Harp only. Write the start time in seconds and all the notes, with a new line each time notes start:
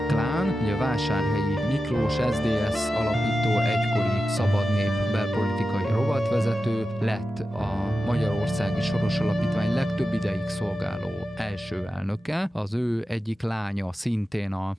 Already playing: D2 D4
0.08 D3
0.45 A#3
0.82 D4
1.19 G4
1.57 D4
1.95 D2
2.33 A3
2.73 D4 F4
3.14 A#2
3.55 A3
3.97 D4 F4
4.40 G2
4.86 G3
5.34 A#3 F4
5.87 A2
6.40 G3
7.00 A#3 E4
7.59 D2
7.85 A2
8.14 D3
8.44 F3
8.74 A3
9.06 D4
9.39 F4
9.72 A4
10.09 D5